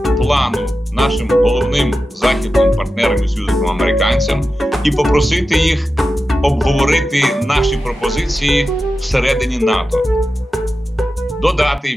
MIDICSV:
0, 0, Header, 1, 6, 480
1, 0, Start_track
1, 0, Key_signature, 2, "minor"
1, 0, Tempo, 625000
1, 36, Time_signature, 4, 2, 24, 8
1, 9047, End_track
2, 0, Start_track
2, 0, Title_t, "Soft synth lead"
2, 0, Program_c, 0, 80
2, 47, Note_on_c, 0, 69, 105
2, 161, Note_off_c, 0, 69, 0
2, 424, Note_on_c, 0, 71, 81
2, 506, Note_off_c, 0, 71, 0
2, 764, Note_on_c, 0, 69, 92
2, 879, Note_off_c, 0, 69, 0
2, 1004, Note_on_c, 0, 71, 96
2, 1357, Note_off_c, 0, 71, 0
2, 1964, Note_on_c, 0, 73, 100
2, 2079, Note_off_c, 0, 73, 0
2, 2345, Note_on_c, 0, 71, 73
2, 2427, Note_off_c, 0, 71, 0
2, 2685, Note_on_c, 0, 69, 82
2, 2800, Note_off_c, 0, 69, 0
2, 2924, Note_on_c, 0, 73, 102
2, 3276, Note_off_c, 0, 73, 0
2, 3544, Note_on_c, 0, 73, 87
2, 3626, Note_off_c, 0, 73, 0
2, 3785, Note_on_c, 0, 66, 83
2, 3867, Note_off_c, 0, 66, 0
2, 3884, Note_on_c, 0, 69, 115
2, 3999, Note_off_c, 0, 69, 0
2, 4264, Note_on_c, 0, 71, 76
2, 4346, Note_off_c, 0, 71, 0
2, 4606, Note_on_c, 0, 69, 84
2, 4720, Note_off_c, 0, 69, 0
2, 5085, Note_on_c, 0, 74, 82
2, 5200, Note_off_c, 0, 74, 0
2, 5323, Note_on_c, 0, 71, 93
2, 5438, Note_off_c, 0, 71, 0
2, 5564, Note_on_c, 0, 74, 79
2, 5679, Note_off_c, 0, 74, 0
2, 5804, Note_on_c, 0, 67, 89
2, 5919, Note_off_c, 0, 67, 0
2, 6183, Note_on_c, 0, 69, 76
2, 6265, Note_off_c, 0, 69, 0
2, 6522, Note_on_c, 0, 71, 81
2, 6638, Note_off_c, 0, 71, 0
2, 6665, Note_on_c, 0, 66, 79
2, 6746, Note_off_c, 0, 66, 0
2, 6768, Note_on_c, 0, 67, 89
2, 6881, Note_off_c, 0, 67, 0
2, 7144, Note_on_c, 0, 71, 81
2, 7226, Note_off_c, 0, 71, 0
2, 7385, Note_on_c, 0, 69, 76
2, 7467, Note_off_c, 0, 69, 0
2, 7623, Note_on_c, 0, 71, 84
2, 7705, Note_off_c, 0, 71, 0
2, 7723, Note_on_c, 0, 69, 109
2, 7838, Note_off_c, 0, 69, 0
2, 8100, Note_on_c, 0, 69, 76
2, 8184, Note_off_c, 0, 69, 0
2, 8443, Note_on_c, 0, 71, 87
2, 8558, Note_off_c, 0, 71, 0
2, 8581, Note_on_c, 0, 71, 81
2, 8664, Note_off_c, 0, 71, 0
2, 8684, Note_on_c, 0, 69, 77
2, 8799, Note_off_c, 0, 69, 0
2, 9047, End_track
3, 0, Start_track
3, 0, Title_t, "Synth pluck"
3, 0, Program_c, 1, 84
3, 33, Note_on_c, 1, 57, 91
3, 36, Note_on_c, 1, 61, 82
3, 37, Note_on_c, 1, 62, 88
3, 38, Note_on_c, 1, 66, 107
3, 482, Note_off_c, 1, 57, 0
3, 484, Note_off_c, 1, 61, 0
3, 484, Note_off_c, 1, 62, 0
3, 485, Note_off_c, 1, 66, 0
3, 754, Note_on_c, 1, 57, 82
3, 757, Note_on_c, 1, 61, 75
3, 758, Note_on_c, 1, 62, 72
3, 759, Note_on_c, 1, 66, 88
3, 885, Note_off_c, 1, 57, 0
3, 886, Note_off_c, 1, 61, 0
3, 887, Note_off_c, 1, 62, 0
3, 887, Note_off_c, 1, 66, 0
3, 993, Note_on_c, 1, 57, 92
3, 994, Note_on_c, 1, 61, 86
3, 995, Note_on_c, 1, 62, 86
3, 998, Note_on_c, 1, 66, 101
3, 1340, Note_off_c, 1, 57, 0
3, 1341, Note_off_c, 1, 61, 0
3, 1341, Note_off_c, 1, 62, 0
3, 1343, Note_off_c, 1, 66, 0
3, 1371, Note_on_c, 1, 57, 78
3, 1372, Note_on_c, 1, 61, 72
3, 1374, Note_on_c, 1, 62, 73
3, 1376, Note_on_c, 1, 66, 89
3, 1467, Note_off_c, 1, 57, 0
3, 1468, Note_off_c, 1, 61, 0
3, 1469, Note_off_c, 1, 62, 0
3, 1470, Note_off_c, 1, 66, 0
3, 1714, Note_on_c, 1, 57, 94
3, 1717, Note_on_c, 1, 61, 87
3, 1717, Note_on_c, 1, 64, 89
3, 1719, Note_on_c, 1, 66, 105
3, 1939, Note_off_c, 1, 57, 0
3, 1940, Note_off_c, 1, 61, 0
3, 1940, Note_off_c, 1, 64, 0
3, 1941, Note_off_c, 1, 66, 0
3, 1952, Note_on_c, 1, 57, 98
3, 1953, Note_on_c, 1, 61, 86
3, 1956, Note_on_c, 1, 64, 88
3, 1956, Note_on_c, 1, 66, 104
3, 2300, Note_off_c, 1, 57, 0
3, 2300, Note_off_c, 1, 61, 0
3, 2302, Note_off_c, 1, 64, 0
3, 2302, Note_off_c, 1, 66, 0
3, 2332, Note_on_c, 1, 57, 81
3, 2334, Note_on_c, 1, 61, 75
3, 2336, Note_on_c, 1, 64, 75
3, 2337, Note_on_c, 1, 66, 85
3, 2650, Note_off_c, 1, 57, 0
3, 2651, Note_off_c, 1, 61, 0
3, 2652, Note_off_c, 1, 64, 0
3, 2653, Note_off_c, 1, 66, 0
3, 2670, Note_on_c, 1, 57, 80
3, 2671, Note_on_c, 1, 61, 74
3, 2673, Note_on_c, 1, 64, 74
3, 2675, Note_on_c, 1, 66, 90
3, 2897, Note_off_c, 1, 57, 0
3, 2897, Note_off_c, 1, 61, 0
3, 2898, Note_off_c, 1, 64, 0
3, 2899, Note_off_c, 1, 66, 0
3, 2911, Note_on_c, 1, 57, 90
3, 2913, Note_on_c, 1, 61, 87
3, 2915, Note_on_c, 1, 64, 83
3, 2916, Note_on_c, 1, 66, 102
3, 3044, Note_off_c, 1, 57, 0
3, 3044, Note_off_c, 1, 61, 0
3, 3045, Note_off_c, 1, 64, 0
3, 3046, Note_off_c, 1, 66, 0
3, 3291, Note_on_c, 1, 57, 84
3, 3293, Note_on_c, 1, 61, 71
3, 3296, Note_on_c, 1, 64, 74
3, 3297, Note_on_c, 1, 66, 90
3, 3387, Note_off_c, 1, 57, 0
3, 3388, Note_off_c, 1, 61, 0
3, 3390, Note_off_c, 1, 64, 0
3, 3390, Note_off_c, 1, 66, 0
3, 3531, Note_on_c, 1, 57, 81
3, 3532, Note_on_c, 1, 61, 75
3, 3534, Note_on_c, 1, 64, 74
3, 3535, Note_on_c, 1, 66, 91
3, 3627, Note_off_c, 1, 57, 0
3, 3628, Note_off_c, 1, 61, 0
3, 3629, Note_off_c, 1, 64, 0
3, 3630, Note_off_c, 1, 66, 0
3, 3873, Note_on_c, 1, 57, 92
3, 3873, Note_on_c, 1, 61, 84
3, 3875, Note_on_c, 1, 62, 85
3, 3877, Note_on_c, 1, 66, 105
3, 4322, Note_off_c, 1, 57, 0
3, 4323, Note_off_c, 1, 61, 0
3, 4323, Note_off_c, 1, 62, 0
3, 4324, Note_off_c, 1, 66, 0
3, 4592, Note_on_c, 1, 57, 80
3, 4593, Note_on_c, 1, 61, 73
3, 4595, Note_on_c, 1, 62, 74
3, 4597, Note_on_c, 1, 66, 87
3, 4724, Note_off_c, 1, 57, 0
3, 4724, Note_off_c, 1, 61, 0
3, 4726, Note_off_c, 1, 62, 0
3, 4727, Note_off_c, 1, 66, 0
3, 4834, Note_on_c, 1, 57, 93
3, 4835, Note_on_c, 1, 61, 82
3, 4837, Note_on_c, 1, 62, 88
3, 4837, Note_on_c, 1, 66, 103
3, 5181, Note_off_c, 1, 57, 0
3, 5181, Note_off_c, 1, 61, 0
3, 5182, Note_off_c, 1, 62, 0
3, 5182, Note_off_c, 1, 66, 0
3, 5210, Note_on_c, 1, 57, 79
3, 5212, Note_on_c, 1, 61, 73
3, 5214, Note_on_c, 1, 62, 77
3, 5215, Note_on_c, 1, 66, 87
3, 5307, Note_off_c, 1, 57, 0
3, 5308, Note_off_c, 1, 61, 0
3, 5309, Note_off_c, 1, 62, 0
3, 5309, Note_off_c, 1, 66, 0
3, 9047, End_track
4, 0, Start_track
4, 0, Title_t, "Sub bass"
4, 0, Program_c, 2, 38
4, 38, Note_on_c, 2, 35, 112
4, 333, Note_off_c, 2, 35, 0
4, 417, Note_on_c, 2, 33, 84
4, 791, Note_off_c, 2, 33, 0
4, 895, Note_on_c, 2, 35, 91
4, 973, Note_off_c, 2, 35, 0
4, 997, Note_on_c, 2, 33, 100
4, 1292, Note_off_c, 2, 33, 0
4, 1375, Note_on_c, 2, 35, 96
4, 1562, Note_off_c, 2, 35, 0
4, 1714, Note_on_c, 2, 30, 108
4, 2197, Note_off_c, 2, 30, 0
4, 2334, Note_on_c, 2, 33, 77
4, 2709, Note_off_c, 2, 33, 0
4, 2814, Note_on_c, 2, 30, 86
4, 2893, Note_off_c, 2, 30, 0
4, 2914, Note_on_c, 2, 33, 107
4, 3211, Note_off_c, 2, 33, 0
4, 3296, Note_on_c, 2, 33, 93
4, 3374, Note_off_c, 2, 33, 0
4, 3635, Note_on_c, 2, 33, 96
4, 3823, Note_off_c, 2, 33, 0
4, 3876, Note_on_c, 2, 35, 106
4, 4172, Note_off_c, 2, 35, 0
4, 4257, Note_on_c, 2, 38, 90
4, 4631, Note_off_c, 2, 38, 0
4, 4735, Note_on_c, 2, 35, 87
4, 4836, Note_on_c, 2, 38, 102
4, 4848, Note_off_c, 2, 35, 0
4, 5132, Note_off_c, 2, 38, 0
4, 5215, Note_on_c, 2, 35, 92
4, 5402, Note_off_c, 2, 35, 0
4, 5796, Note_on_c, 2, 28, 101
4, 6092, Note_off_c, 2, 28, 0
4, 6174, Note_on_c, 2, 26, 87
4, 6549, Note_off_c, 2, 26, 0
4, 6654, Note_on_c, 2, 28, 90
4, 6733, Note_off_c, 2, 28, 0
4, 6755, Note_on_c, 2, 28, 100
4, 7051, Note_off_c, 2, 28, 0
4, 7135, Note_on_c, 2, 31, 87
4, 7214, Note_off_c, 2, 31, 0
4, 7475, Note_on_c, 2, 33, 94
4, 7663, Note_off_c, 2, 33, 0
4, 7714, Note_on_c, 2, 35, 112
4, 8011, Note_off_c, 2, 35, 0
4, 8095, Note_on_c, 2, 33, 86
4, 8469, Note_off_c, 2, 33, 0
4, 8573, Note_on_c, 2, 35, 85
4, 8652, Note_off_c, 2, 35, 0
4, 8676, Note_on_c, 2, 33, 94
4, 8972, Note_off_c, 2, 33, 0
4, 9047, End_track
5, 0, Start_track
5, 0, Title_t, "Downlifter"
5, 0, Program_c, 3, 103
5, 5796, Note_on_c, 3, 60, 82
5, 9047, Note_off_c, 3, 60, 0
5, 9047, End_track
6, 0, Start_track
6, 0, Title_t, "Drums"
6, 37, Note_on_c, 9, 36, 114
6, 39, Note_on_c, 9, 82, 82
6, 42, Note_on_c, 9, 64, 66
6, 114, Note_off_c, 9, 36, 0
6, 116, Note_off_c, 9, 82, 0
6, 119, Note_off_c, 9, 64, 0
6, 174, Note_on_c, 9, 45, 109
6, 176, Note_on_c, 9, 82, 49
6, 250, Note_off_c, 9, 45, 0
6, 253, Note_off_c, 9, 82, 0
6, 276, Note_on_c, 9, 82, 50
6, 279, Note_on_c, 9, 63, 84
6, 353, Note_off_c, 9, 82, 0
6, 356, Note_off_c, 9, 63, 0
6, 411, Note_on_c, 9, 37, 125
6, 414, Note_on_c, 9, 82, 93
6, 417, Note_on_c, 9, 36, 101
6, 488, Note_off_c, 9, 37, 0
6, 491, Note_off_c, 9, 82, 0
6, 494, Note_off_c, 9, 36, 0
6, 520, Note_on_c, 9, 82, 78
6, 597, Note_off_c, 9, 82, 0
6, 661, Note_on_c, 9, 82, 60
6, 738, Note_off_c, 9, 82, 0
6, 757, Note_on_c, 9, 36, 91
6, 760, Note_on_c, 9, 37, 87
6, 760, Note_on_c, 9, 46, 78
6, 760, Note_on_c, 9, 63, 92
6, 760, Note_on_c, 9, 64, 86
6, 760, Note_on_c, 9, 82, 54
6, 834, Note_off_c, 9, 36, 0
6, 837, Note_off_c, 9, 37, 0
6, 837, Note_off_c, 9, 46, 0
6, 837, Note_off_c, 9, 63, 0
6, 837, Note_off_c, 9, 64, 0
6, 837, Note_off_c, 9, 82, 0
6, 899, Note_on_c, 9, 82, 89
6, 976, Note_off_c, 9, 82, 0
6, 993, Note_on_c, 9, 82, 63
6, 997, Note_on_c, 9, 36, 97
6, 1070, Note_off_c, 9, 82, 0
6, 1074, Note_off_c, 9, 36, 0
6, 1140, Note_on_c, 9, 82, 60
6, 1217, Note_off_c, 9, 82, 0
6, 1233, Note_on_c, 9, 45, 71
6, 1236, Note_on_c, 9, 36, 103
6, 1236, Note_on_c, 9, 37, 103
6, 1239, Note_on_c, 9, 63, 79
6, 1240, Note_on_c, 9, 82, 51
6, 1310, Note_off_c, 9, 45, 0
6, 1312, Note_off_c, 9, 37, 0
6, 1313, Note_off_c, 9, 36, 0
6, 1315, Note_off_c, 9, 63, 0
6, 1317, Note_off_c, 9, 82, 0
6, 1376, Note_on_c, 9, 82, 97
6, 1452, Note_off_c, 9, 82, 0
6, 1477, Note_on_c, 9, 64, 69
6, 1479, Note_on_c, 9, 37, 96
6, 1479, Note_on_c, 9, 82, 77
6, 1554, Note_off_c, 9, 64, 0
6, 1555, Note_off_c, 9, 37, 0
6, 1556, Note_off_c, 9, 82, 0
6, 1617, Note_on_c, 9, 63, 52
6, 1617, Note_on_c, 9, 82, 55
6, 1694, Note_off_c, 9, 63, 0
6, 1694, Note_off_c, 9, 82, 0
6, 1715, Note_on_c, 9, 37, 104
6, 1715, Note_on_c, 9, 39, 101
6, 1717, Note_on_c, 9, 46, 78
6, 1717, Note_on_c, 9, 82, 55
6, 1719, Note_on_c, 9, 63, 84
6, 1719, Note_on_c, 9, 64, 81
6, 1791, Note_off_c, 9, 37, 0
6, 1791, Note_off_c, 9, 39, 0
6, 1794, Note_off_c, 9, 46, 0
6, 1794, Note_off_c, 9, 82, 0
6, 1796, Note_off_c, 9, 63, 0
6, 1796, Note_off_c, 9, 64, 0
6, 1856, Note_on_c, 9, 82, 99
6, 1933, Note_off_c, 9, 82, 0
6, 1956, Note_on_c, 9, 36, 116
6, 1957, Note_on_c, 9, 82, 82
6, 1960, Note_on_c, 9, 64, 68
6, 2033, Note_off_c, 9, 36, 0
6, 2034, Note_off_c, 9, 82, 0
6, 2037, Note_off_c, 9, 64, 0
6, 2092, Note_on_c, 9, 45, 106
6, 2094, Note_on_c, 9, 82, 48
6, 2169, Note_off_c, 9, 45, 0
6, 2171, Note_off_c, 9, 82, 0
6, 2194, Note_on_c, 9, 82, 52
6, 2195, Note_on_c, 9, 63, 89
6, 2271, Note_off_c, 9, 82, 0
6, 2272, Note_off_c, 9, 63, 0
6, 2330, Note_on_c, 9, 37, 126
6, 2333, Note_on_c, 9, 82, 94
6, 2407, Note_off_c, 9, 37, 0
6, 2410, Note_off_c, 9, 82, 0
6, 2436, Note_on_c, 9, 36, 94
6, 2437, Note_on_c, 9, 82, 75
6, 2513, Note_off_c, 9, 36, 0
6, 2514, Note_off_c, 9, 82, 0
6, 2579, Note_on_c, 9, 82, 62
6, 2656, Note_off_c, 9, 82, 0
6, 2675, Note_on_c, 9, 36, 92
6, 2677, Note_on_c, 9, 37, 94
6, 2677, Note_on_c, 9, 63, 88
6, 2677, Note_on_c, 9, 64, 86
6, 2678, Note_on_c, 9, 46, 74
6, 2678, Note_on_c, 9, 82, 56
6, 2752, Note_off_c, 9, 36, 0
6, 2754, Note_off_c, 9, 37, 0
6, 2754, Note_off_c, 9, 63, 0
6, 2754, Note_off_c, 9, 64, 0
6, 2755, Note_off_c, 9, 46, 0
6, 2755, Note_off_c, 9, 82, 0
6, 2817, Note_on_c, 9, 82, 83
6, 2894, Note_off_c, 9, 82, 0
6, 2912, Note_on_c, 9, 82, 62
6, 2989, Note_off_c, 9, 82, 0
6, 3060, Note_on_c, 9, 82, 62
6, 3137, Note_off_c, 9, 82, 0
6, 3153, Note_on_c, 9, 45, 69
6, 3154, Note_on_c, 9, 63, 84
6, 3155, Note_on_c, 9, 36, 101
6, 3160, Note_on_c, 9, 82, 53
6, 3230, Note_off_c, 9, 45, 0
6, 3231, Note_off_c, 9, 63, 0
6, 3232, Note_off_c, 9, 36, 0
6, 3237, Note_off_c, 9, 82, 0
6, 3295, Note_on_c, 9, 82, 100
6, 3371, Note_off_c, 9, 82, 0
6, 3395, Note_on_c, 9, 64, 69
6, 3397, Note_on_c, 9, 36, 101
6, 3399, Note_on_c, 9, 82, 75
6, 3471, Note_off_c, 9, 64, 0
6, 3474, Note_off_c, 9, 36, 0
6, 3475, Note_off_c, 9, 82, 0
6, 3534, Note_on_c, 9, 82, 54
6, 3535, Note_on_c, 9, 63, 53
6, 3611, Note_off_c, 9, 82, 0
6, 3612, Note_off_c, 9, 63, 0
6, 3634, Note_on_c, 9, 37, 106
6, 3634, Note_on_c, 9, 39, 104
6, 3637, Note_on_c, 9, 46, 78
6, 3637, Note_on_c, 9, 82, 54
6, 3638, Note_on_c, 9, 63, 80
6, 3638, Note_on_c, 9, 64, 77
6, 3711, Note_off_c, 9, 37, 0
6, 3711, Note_off_c, 9, 39, 0
6, 3713, Note_off_c, 9, 46, 0
6, 3713, Note_off_c, 9, 82, 0
6, 3715, Note_off_c, 9, 63, 0
6, 3715, Note_off_c, 9, 64, 0
6, 3777, Note_on_c, 9, 82, 96
6, 3854, Note_off_c, 9, 82, 0
6, 3876, Note_on_c, 9, 36, 109
6, 3877, Note_on_c, 9, 82, 84
6, 3878, Note_on_c, 9, 64, 67
6, 3953, Note_off_c, 9, 36, 0
6, 3954, Note_off_c, 9, 82, 0
6, 3955, Note_off_c, 9, 64, 0
6, 4011, Note_on_c, 9, 45, 102
6, 4014, Note_on_c, 9, 82, 47
6, 4088, Note_off_c, 9, 45, 0
6, 4090, Note_off_c, 9, 82, 0
6, 4114, Note_on_c, 9, 82, 52
6, 4117, Note_on_c, 9, 63, 89
6, 4191, Note_off_c, 9, 82, 0
6, 4194, Note_off_c, 9, 63, 0
6, 4250, Note_on_c, 9, 37, 119
6, 4253, Note_on_c, 9, 82, 95
6, 4257, Note_on_c, 9, 36, 101
6, 4327, Note_off_c, 9, 37, 0
6, 4330, Note_off_c, 9, 82, 0
6, 4334, Note_off_c, 9, 36, 0
6, 4358, Note_on_c, 9, 82, 79
6, 4435, Note_off_c, 9, 82, 0
6, 4499, Note_on_c, 9, 82, 59
6, 4575, Note_off_c, 9, 82, 0
6, 4596, Note_on_c, 9, 36, 91
6, 4598, Note_on_c, 9, 37, 92
6, 4598, Note_on_c, 9, 39, 91
6, 4598, Note_on_c, 9, 46, 76
6, 4598, Note_on_c, 9, 82, 54
6, 4599, Note_on_c, 9, 63, 90
6, 4599, Note_on_c, 9, 64, 93
6, 4673, Note_off_c, 9, 36, 0
6, 4675, Note_off_c, 9, 37, 0
6, 4675, Note_off_c, 9, 39, 0
6, 4675, Note_off_c, 9, 46, 0
6, 4675, Note_off_c, 9, 82, 0
6, 4676, Note_off_c, 9, 63, 0
6, 4676, Note_off_c, 9, 64, 0
6, 4739, Note_on_c, 9, 82, 86
6, 4816, Note_off_c, 9, 82, 0
6, 4833, Note_on_c, 9, 82, 61
6, 4837, Note_on_c, 9, 36, 93
6, 4910, Note_off_c, 9, 82, 0
6, 4914, Note_off_c, 9, 36, 0
6, 4981, Note_on_c, 9, 82, 62
6, 5058, Note_off_c, 9, 82, 0
6, 5076, Note_on_c, 9, 36, 102
6, 5076, Note_on_c, 9, 37, 101
6, 5078, Note_on_c, 9, 63, 78
6, 5081, Note_on_c, 9, 82, 51
6, 5153, Note_off_c, 9, 36, 0
6, 5153, Note_off_c, 9, 37, 0
6, 5155, Note_off_c, 9, 63, 0
6, 5158, Note_off_c, 9, 82, 0
6, 5216, Note_on_c, 9, 82, 97
6, 5293, Note_off_c, 9, 82, 0
6, 5317, Note_on_c, 9, 37, 102
6, 5318, Note_on_c, 9, 64, 68
6, 5318, Note_on_c, 9, 82, 80
6, 5394, Note_off_c, 9, 37, 0
6, 5395, Note_off_c, 9, 64, 0
6, 5395, Note_off_c, 9, 82, 0
6, 5455, Note_on_c, 9, 82, 53
6, 5457, Note_on_c, 9, 63, 54
6, 5532, Note_off_c, 9, 82, 0
6, 5534, Note_off_c, 9, 63, 0
6, 5554, Note_on_c, 9, 37, 103
6, 5554, Note_on_c, 9, 39, 102
6, 5557, Note_on_c, 9, 46, 80
6, 5557, Note_on_c, 9, 82, 54
6, 5558, Note_on_c, 9, 63, 83
6, 5558, Note_on_c, 9, 64, 82
6, 5631, Note_off_c, 9, 37, 0
6, 5631, Note_off_c, 9, 39, 0
6, 5633, Note_off_c, 9, 46, 0
6, 5633, Note_off_c, 9, 82, 0
6, 5635, Note_off_c, 9, 63, 0
6, 5635, Note_off_c, 9, 64, 0
6, 5696, Note_on_c, 9, 82, 96
6, 5697, Note_on_c, 9, 45, 95
6, 5773, Note_off_c, 9, 82, 0
6, 5774, Note_off_c, 9, 45, 0
6, 5796, Note_on_c, 9, 36, 110
6, 5796, Note_on_c, 9, 82, 80
6, 5873, Note_off_c, 9, 36, 0
6, 5873, Note_off_c, 9, 82, 0
6, 5933, Note_on_c, 9, 82, 46
6, 6010, Note_off_c, 9, 82, 0
6, 6034, Note_on_c, 9, 82, 50
6, 6111, Note_off_c, 9, 82, 0
6, 6170, Note_on_c, 9, 37, 118
6, 6173, Note_on_c, 9, 82, 88
6, 6247, Note_off_c, 9, 37, 0
6, 6250, Note_off_c, 9, 82, 0
6, 6276, Note_on_c, 9, 36, 91
6, 6278, Note_on_c, 9, 82, 74
6, 6353, Note_off_c, 9, 36, 0
6, 6355, Note_off_c, 9, 82, 0
6, 6418, Note_on_c, 9, 82, 57
6, 6495, Note_off_c, 9, 82, 0
6, 6515, Note_on_c, 9, 36, 88
6, 6517, Note_on_c, 9, 37, 89
6, 6517, Note_on_c, 9, 82, 53
6, 6592, Note_off_c, 9, 36, 0
6, 6593, Note_off_c, 9, 37, 0
6, 6594, Note_off_c, 9, 82, 0
6, 6656, Note_on_c, 9, 82, 83
6, 6733, Note_off_c, 9, 82, 0
6, 6752, Note_on_c, 9, 82, 60
6, 6829, Note_off_c, 9, 82, 0
6, 6900, Note_on_c, 9, 82, 57
6, 6976, Note_off_c, 9, 82, 0
6, 6995, Note_on_c, 9, 36, 101
6, 6999, Note_on_c, 9, 82, 51
6, 7071, Note_off_c, 9, 36, 0
6, 7076, Note_off_c, 9, 82, 0
6, 7133, Note_on_c, 9, 82, 95
6, 7210, Note_off_c, 9, 82, 0
6, 7236, Note_on_c, 9, 36, 95
6, 7237, Note_on_c, 9, 82, 74
6, 7313, Note_off_c, 9, 36, 0
6, 7314, Note_off_c, 9, 82, 0
6, 7374, Note_on_c, 9, 82, 53
6, 7451, Note_off_c, 9, 82, 0
6, 7472, Note_on_c, 9, 37, 96
6, 7475, Note_on_c, 9, 82, 54
6, 7549, Note_off_c, 9, 37, 0
6, 7551, Note_off_c, 9, 82, 0
6, 7613, Note_on_c, 9, 82, 92
6, 7690, Note_off_c, 9, 82, 0
6, 7714, Note_on_c, 9, 36, 109
6, 7714, Note_on_c, 9, 82, 83
6, 7791, Note_off_c, 9, 36, 0
6, 7791, Note_off_c, 9, 82, 0
6, 7851, Note_on_c, 9, 82, 44
6, 7928, Note_off_c, 9, 82, 0
6, 7953, Note_on_c, 9, 82, 50
6, 8029, Note_off_c, 9, 82, 0
6, 8090, Note_on_c, 9, 37, 125
6, 8092, Note_on_c, 9, 82, 92
6, 8095, Note_on_c, 9, 36, 100
6, 8166, Note_off_c, 9, 37, 0
6, 8169, Note_off_c, 9, 82, 0
6, 8172, Note_off_c, 9, 36, 0
6, 8197, Note_on_c, 9, 82, 79
6, 8274, Note_off_c, 9, 82, 0
6, 8338, Note_on_c, 9, 82, 57
6, 8415, Note_off_c, 9, 82, 0
6, 8435, Note_on_c, 9, 36, 86
6, 8438, Note_on_c, 9, 37, 92
6, 8438, Note_on_c, 9, 82, 51
6, 8512, Note_off_c, 9, 36, 0
6, 8514, Note_off_c, 9, 37, 0
6, 8515, Note_off_c, 9, 82, 0
6, 8577, Note_on_c, 9, 82, 85
6, 8654, Note_off_c, 9, 82, 0
6, 8671, Note_on_c, 9, 82, 61
6, 8676, Note_on_c, 9, 36, 90
6, 8748, Note_off_c, 9, 82, 0
6, 8753, Note_off_c, 9, 36, 0
6, 8821, Note_on_c, 9, 82, 59
6, 8898, Note_off_c, 9, 82, 0
6, 8915, Note_on_c, 9, 36, 99
6, 8916, Note_on_c, 9, 37, 95
6, 8921, Note_on_c, 9, 82, 50
6, 8992, Note_off_c, 9, 36, 0
6, 8993, Note_off_c, 9, 37, 0
6, 8997, Note_off_c, 9, 82, 0
6, 9047, End_track
0, 0, End_of_file